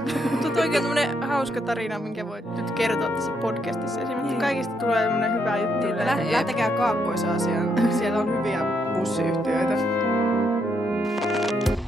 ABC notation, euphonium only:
X:1
M:4/4
L:1/8
Q:1/4=102
K:Bbm
V:1 name="Euphonium" clef=bass
E, D, F, E, D, F, E, F, | F, E, D,2 F, =A, A, F, | F,6 B, A, | F,3 A, C,3 =E, |
C z B,2 A,2 A,2 |]